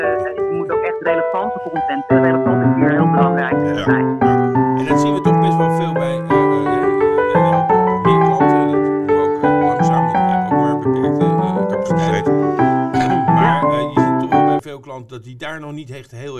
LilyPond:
<<
  \new Staff \with { instrumentName = "Grand piano" } { \time 6/8 \key c \major \tempo 4. = 57 << { d''4. e''8 fis''8 g''8 | e''4. f''4. | g''8 a''8 b''2 | b''4. a''16 g''16 a''16 b''16 c'''16 g''16 |
a''4. g''16 fis''16 g''16 a''16 g''16 fis''16 | a''2. | g''8 fis''16 g''16 a''16 b''16 c'''8 a''8 g''8 | } \\ { fis'8 g'8 a'8 b'4. | g'4. a'8 b'8 a'8 | g'4. a'8 b'8 c''8 | g'8 fis'16 g'16 a'16 b'16 c''8 a'8 g'8 |
fis'8 g'8 a'8 b'4. | fis'8 g'8 a'8 b'16 c''16 b'16 a'16 g'16 fis'16 | e'4. d'8 e'8 fis'8 | } >> }
  \new Staff \with { instrumentName = "Grand piano" } { \clef bass \time 6/8 \key c \major r2. | c8 b,16 c16 d16 e16 f8 d8 c8 | b,8 c8 d8 e4. | d4. e8 fis8 e8 |
d4. d8 e8 fis8 | d8 c16 d16 e16 fis16 g8 e8 d8 | c8 c8 e8 d8 c8 d8 | }
>>